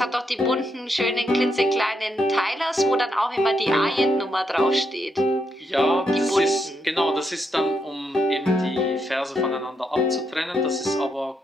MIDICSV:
0, 0, Header, 1, 3, 480
1, 0, Start_track
1, 0, Tempo, 597610
1, 1040, Time_signature, 4, 2, 24, 8
1, 8940, End_track
2, 0, Start_track
2, 0, Title_t, "Nylon-string guitar"
2, 0, Program_c, 0, 24
2, 312, Note_on_c, 0, 66, 69
2, 320, Note_on_c, 0, 60, 61
2, 331, Note_on_c, 0, 57, 51
2, 465, Note_off_c, 0, 66, 0
2, 469, Note_off_c, 0, 60, 0
2, 475, Note_off_c, 0, 57, 0
2, 791, Note_on_c, 0, 66, 65
2, 803, Note_on_c, 0, 57, 56
2, 945, Note_off_c, 0, 66, 0
2, 951, Note_off_c, 0, 57, 0
2, 1026, Note_on_c, 0, 59, 90
2, 1035, Note_on_c, 0, 62, 81
2, 1041, Note_on_c, 0, 67, 88
2, 1182, Note_off_c, 0, 59, 0
2, 1187, Note_off_c, 0, 62, 0
2, 1190, Note_off_c, 0, 67, 0
2, 1270, Note_on_c, 0, 67, 64
2, 1282, Note_on_c, 0, 62, 53
2, 1424, Note_off_c, 0, 67, 0
2, 1430, Note_off_c, 0, 62, 0
2, 1753, Note_on_c, 0, 67, 68
2, 1761, Note_on_c, 0, 62, 52
2, 1906, Note_off_c, 0, 67, 0
2, 1910, Note_off_c, 0, 62, 0
2, 2229, Note_on_c, 0, 67, 60
2, 2244, Note_on_c, 0, 62, 47
2, 2384, Note_off_c, 0, 67, 0
2, 2391, Note_off_c, 0, 62, 0
2, 2709, Note_on_c, 0, 67, 65
2, 2864, Note_off_c, 0, 67, 0
2, 2942, Note_on_c, 0, 52, 79
2, 2953, Note_on_c, 0, 62, 80
2, 2956, Note_on_c, 0, 67, 90
2, 3100, Note_off_c, 0, 52, 0
2, 3106, Note_off_c, 0, 62, 0
2, 3107, Note_off_c, 0, 67, 0
2, 3193, Note_on_c, 0, 67, 64
2, 3200, Note_on_c, 0, 62, 65
2, 3207, Note_on_c, 0, 60, 58
2, 3346, Note_off_c, 0, 67, 0
2, 3349, Note_off_c, 0, 62, 0
2, 3353, Note_off_c, 0, 60, 0
2, 3678, Note_on_c, 0, 67, 65
2, 3688, Note_on_c, 0, 62, 54
2, 3692, Note_on_c, 0, 60, 52
2, 3828, Note_off_c, 0, 67, 0
2, 3834, Note_off_c, 0, 62, 0
2, 3835, Note_off_c, 0, 60, 0
2, 4152, Note_on_c, 0, 67, 61
2, 4169, Note_on_c, 0, 60, 55
2, 4306, Note_off_c, 0, 67, 0
2, 4314, Note_off_c, 0, 60, 0
2, 4641, Note_on_c, 0, 67, 58
2, 4648, Note_on_c, 0, 62, 61
2, 4663, Note_on_c, 0, 60, 50
2, 4790, Note_off_c, 0, 67, 0
2, 4794, Note_off_c, 0, 62, 0
2, 4801, Note_off_c, 0, 60, 0
2, 4871, Note_on_c, 0, 59, 82
2, 4883, Note_on_c, 0, 67, 87
2, 4884, Note_on_c, 0, 62, 91
2, 5025, Note_off_c, 0, 59, 0
2, 5031, Note_off_c, 0, 62, 0
2, 5031, Note_off_c, 0, 67, 0
2, 5107, Note_on_c, 0, 67, 65
2, 5119, Note_on_c, 0, 62, 52
2, 5263, Note_off_c, 0, 67, 0
2, 5269, Note_off_c, 0, 62, 0
2, 5596, Note_on_c, 0, 67, 61
2, 5610, Note_on_c, 0, 62, 51
2, 5748, Note_off_c, 0, 67, 0
2, 5755, Note_off_c, 0, 62, 0
2, 6076, Note_on_c, 0, 67, 60
2, 6088, Note_on_c, 0, 62, 48
2, 6228, Note_off_c, 0, 67, 0
2, 6234, Note_off_c, 0, 62, 0
2, 6543, Note_on_c, 0, 67, 61
2, 6557, Note_on_c, 0, 62, 59
2, 6702, Note_off_c, 0, 67, 0
2, 6709, Note_off_c, 0, 62, 0
2, 6792, Note_on_c, 0, 54, 76
2, 6796, Note_on_c, 0, 57, 91
2, 6802, Note_on_c, 0, 60, 83
2, 6802, Note_on_c, 0, 66, 86
2, 6946, Note_off_c, 0, 54, 0
2, 6948, Note_off_c, 0, 57, 0
2, 6951, Note_off_c, 0, 60, 0
2, 6951, Note_off_c, 0, 66, 0
2, 7037, Note_on_c, 0, 66, 67
2, 7046, Note_on_c, 0, 60, 60
2, 7050, Note_on_c, 0, 57, 51
2, 7189, Note_off_c, 0, 66, 0
2, 7193, Note_off_c, 0, 60, 0
2, 7195, Note_off_c, 0, 57, 0
2, 7514, Note_on_c, 0, 66, 62
2, 7527, Note_on_c, 0, 60, 53
2, 7531, Note_on_c, 0, 57, 54
2, 7667, Note_off_c, 0, 66, 0
2, 7674, Note_off_c, 0, 60, 0
2, 7676, Note_off_c, 0, 57, 0
2, 7999, Note_on_c, 0, 66, 72
2, 8011, Note_on_c, 0, 60, 61
2, 8012, Note_on_c, 0, 57, 54
2, 8150, Note_off_c, 0, 66, 0
2, 8156, Note_off_c, 0, 60, 0
2, 8157, Note_off_c, 0, 57, 0
2, 8468, Note_on_c, 0, 66, 63
2, 8481, Note_on_c, 0, 60, 60
2, 8625, Note_off_c, 0, 66, 0
2, 8631, Note_off_c, 0, 60, 0
2, 8721, Note_on_c, 0, 67, 88
2, 8723, Note_on_c, 0, 62, 90
2, 8871, Note_off_c, 0, 67, 0
2, 8872, Note_off_c, 0, 62, 0
2, 8940, End_track
3, 0, Start_track
3, 0, Title_t, "Muted nylon-string guitar strokes"
3, 2946, Note_on_c, 9, 29, 75
3, 3026, Note_off_c, 9, 29, 0
3, 4160, Note_on_c, 9, 29, 55
3, 4240, Note_off_c, 9, 29, 0
3, 8715, Note_on_c, 9, 29, 89
3, 8796, Note_off_c, 9, 29, 0
3, 8940, End_track
0, 0, End_of_file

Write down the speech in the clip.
hat doch die bunten, schönen, klitzekleinen Teilers, wo dann auch immer die genau. Ayat-Nummer draufsteht. Ja, die das bunten. ist genau, das ist dann, um eben die Verse voneinander abzutrennen. Das ist aber